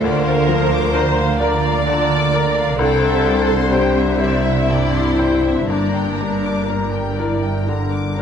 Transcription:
Already playing: D2 D3 F4 C5
0.00 D2 A#3 A#4 D5
0.26 F5
0.48 F3 A#5
0.71 D6
0.93 D4 A#4 C5 A#5
1.17 F5
1.40 D4 A#4 D5
1.66 F5
1.87 D3 A4 A#5
2.13 D6
2.33 D4 A#4 A#5
2.59 F5
2.77 C2 C3 C4 D4 A4 C5
2.81 D5 G5
3.04 E5
3.26 G3 G5
3.50 C6
3.71 D4 G4 C5 G5
3.97 E5
4.20 D4 E4 C5 D5 E5
4.44 E5
4.68 G2 D5 G5
4.93 C6
5.16 D4 C5 G5
5.43 E5
5.68 G1 G2 A#3 D4 A#4 D5 A#5
5.94 G5
6.18 G3 A#5
6.44 D6
6.68 D4 A#4 A#5
6.92 G5
7.18 D4 E4 A#4 D5
7.43 G5
7.68 D3 D4 A#5
7.93 D6
8.17 C4 A#5

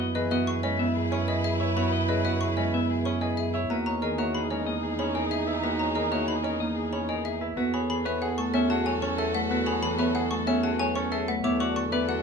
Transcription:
Already playing: F#2 G#3 B3 E4 B4
0.00 D#5
0.15 E3 G#4 B4 D#5
0.31 B3 F#4 D#5 E5
0.47 G#4 C#6
0.63 G#3 C#4 B4 D#5
0.79 B3 E5
0.96 G#4
1.12 C#4 D#5 C#6
1.28 G#4 B4 D#5
1.44 G#4 E5
1.60 E4 C#5
1.76 B3 F#4 C#5 B5
1.92 D#5
2.08 C#3 G#4 B4 D#5
2.25 B3 F#4 D#5 E5
2.41 G#4 C#6
2.57 G#3 C#4 B4 D#5
2.73 B3 E5
2.90 G#4
3.05 C#4 D#5 C#6
3.21 G#4 B4 D#5
3.37 G#4 E5
3.54 E4 C#5
3.70 E2 A#3 D#4 F#4 G#4 B4 A#5
3.86 C#5 A#5
4.02 D#3 G#4 A#4 D#5
4.18 A#3 F#4 C#5 E5
4.35 G#4 B5
4.51 G#3 C#4 A#4 D#5
4.66 A#3 D#5
4.83 G#4
4.99 C#4 C#5 B5
5.15 G#4 A#4 D#5
5.31 G#4 E5
5.47 E4 B4
5.63 A#3 F#4 B4 A#5
5.79 C#5 A#5
5.95 D#3 G#4 A#4 D#5
6.12 A#3 F#4 C#5 E5
6.28 G#4 B5
6.43 C#4 A#4 D#5
6.60 A#3 D#5
6.76 G#4
6.93 C#4 C#5 B5
7.09 G#4 A#4 D#5
7.25 G#4 E5
7.41 E4 B4
7.57 E2 B3 F#4 A4 B4
7.74 G#4 C#5 B5
7.89 E3 G#4 B5
8.05 B3 B4 C#5 E5
8.22 G#4 F#5
8.38 A3 A4 C#6
8.54 B3 C#4 E5
8.70 F#4 G#4 A5
8.86 F#3 C#5 G#5
9.02 C#4 A4 C#6
9.18 G#4 A4 E5
9.34 A3 B4 F#5
9.50 B3 F#4 B4
9.66 G#4 C#5 B5
9.82 E3 G#4 B5
9.99 B3 B4 C#5 E5
10.15 G#4 F#5
10.31 A3 A4 C#6
10.47 B3 C#4 E5
10.63 F#4 G#4 A5
10.79 F#3 C#5 G#5
10.96 C#4 A4 C#6
11.12 G#4 A4 E5
11.28 A3 B4 F#5
11.44 E2 B3 D4 E4 A4 C#5 D6
11.60 F#4 D5 C#6
11.76 D3 A4 C#6
11.92 B3 B4 D5 E5
12.08 F#4 A4 F#5

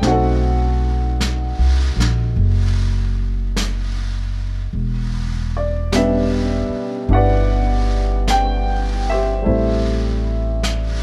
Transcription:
0.01 B1 A3 C4 D#4, brush sweep, snare
0.07 F#4 F#5
0.11 A4 D#5
1.21 brush sweep, snare, hi-hat pedal
1.59 C2
1.96 A#1, snare
2.36 F#1, brush sweep
3.56 brush sweep, snare, hi-hat pedal
4.73 E1, brush sweep
5.57 D5
5.92 B2 G3 D4 G4 B4 E5, brush sweep, snare, hi-hat pedal
6.69 muted upright bass stroke
7.09 G1 D4 E4 G4, brush sweep
7.13 B4 D5 F#5
8.28 G5, brush sweep, snare, hi-hat pedal
9.10 G4 C5 E5
9.42 A1 G3 A3 C4 E4, brush sweep
10.63 brush sweep, snare, hi-hat pedal

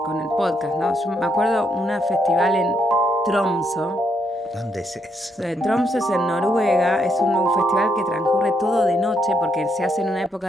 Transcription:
Already playing: D#4 A#4 D#5 G5 G#5 A#5 C6
0.13 D#5
0.30 A#4 F5 G5
0.48 D#5
0.65 A#4
0.71 D#5 G5
0.82 G#4 F5 G#5
0.99 F5
1.16 C5
1.22 G5 A#5
1.34 F5 G#5
1.52 C5
1.69 F5
1.87 C5
2.01 D5 F5
2.13 D#5 G5
2.21 C5
2.28 F5 G#5
2.40 G#4 F5 A#5
2.56 D5
2.73 A#4
2.79 F5 G#5
2.91 D5 G#5 C6
3.08 A#4
3.26 D5
3.44 G4 G5 A#5
3.62 A#4
3.79 A#4 D#5
3.93 A#4
3.98 D5 F5
5.61 C4 D#5 G5
5.78 D#5
5.95 G4
6.01 A#5 D6
6.14 C5 G5 C6
6.32 D#5
6.41 F5 G#5
6.50 G4
6.55 D#5 G5
6.66 C5 D#5 F5
6.85 G4
7.02 C5
7.07 D#5 G5
7.19 F4 F5 G#5
7.34 C5 G5 A#5
7.46 G#5 C6
7.55 G#4
7.59 A#5 D6
7.72 C5 G#5 C6
7.89 G#4
8.07 C5
8.25 G#4 C5 G5
8.42 C5
8.60 G#4
8.64 F5 G#5
8.76 G#4 C5 F5
8.93 C5
9.12 C5
9.17 G5 A#5
9.29 C5 F5 G#5
9.47 C5
9.64 C5
9.82 A#4 D#5 G5
10.00 A#4
10.18 A#4 D5

